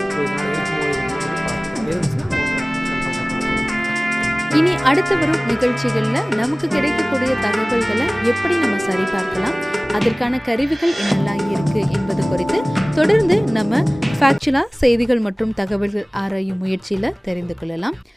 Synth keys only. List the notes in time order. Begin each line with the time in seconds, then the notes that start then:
Already playing: G3 B3 D4 G4 E5
2.29 F3 C4 D4 G4 E5
2.39 A4
4.50 C#3 B3 C#4 G#4 D#5
6.70 G3 A#3 D4 F4 A4
8.63 B3 D4 E4 F#4 G4
11.11 E3 C4 D4 E4 A4
11.18 F3
12.21 F3 C4 D4 E4 A4
12.49 F3 C4 D4 E4 A4
13.31 E3 B3 C#4 D#4 G4
13.39 G#4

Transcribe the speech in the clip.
ஓ இதனால் இருக்குமோ இருக்குமோ சொல்லி பார்த்துக்கலாம். இருந்துச்சுன்னா ஓகே ஆகும்னு கன்ஃபார்ம் பண்ணது செய்யணும். இனி அடுத்து வரும் நிகழ்ச்சிகளில் நமக்கு கிடைக்கக்கூடிய தகவல்களை எப்படி நம்ம சரிபார்க்கலாம் அதற்கான கருவிகள் என்னெல்லாம் இருக்கு என்பது குறித்து தொடர்ந்து நம்ம ஃபேக்சுவலாக செய்திகள் மற்றும் தகவல்கள் ஆராயும் முயற்சியில் தெரிந்து கொள்ளலாம்.